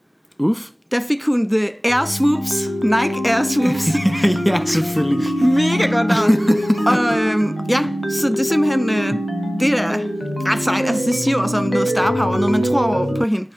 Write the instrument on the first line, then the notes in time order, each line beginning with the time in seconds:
marimba
1.88 G#2
2.05 G3
2.20 C4
2.35 G3
2.51 G4
2.67 F4
2.82 G4
2.98 G3
3.14 C4
3.29 C#4
3.43 C4
3.59 G3
3.74 G#2
3.90 F3
4.05 C#4
4.20 F3
4.36 F4
4.51 D#4
4.66 F4
4.81 F3
4.97 C#4
5.12 D#4
5.26 C#4
5.42 F3
5.56 F3
5.72 G#3
5.87 D#4
6.01 G#3
6.17 G#4
6.32 G4
6.48 G#4
6.63 G#3
6.78 D#4
6.93 F4
7.09 D#4
7.25 G#3
7.40 D#3
7.57 G3
7.72 C#4
7.88 G3
8.03 G4
8.19 F4
8.34 G4
8.50 G3
8.66 C#4
8.81 D#4
8.98 C#4
9.12 G3
9.28 F3
9.43 G#3
9.59 D#4
9.75 G#3
9.90 G#4
10.06 G4
10.21 D3
10.36 C4
10.52 F4
10.66 C4
10.82 C5
10.97 B4
11.12 B2
11.27 B3
11.43 D4
11.57 B3
11.72 B4
11.88 A4
12.03 G#2
12.18 B3
12.33 F#4
12.48 B3
12.63 B4
12.78 A#4
12.93 C#3
13.09 D#4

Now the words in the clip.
Uff. Der fik hun The Air Swoops, Nike Air Swoops. ja, selvfølgelig. Mega godt navn. og øhm, ja, så det er simpelthen, øh, det er ret sejt. Altså det siger jo også om noget star power, noget man tror på hende.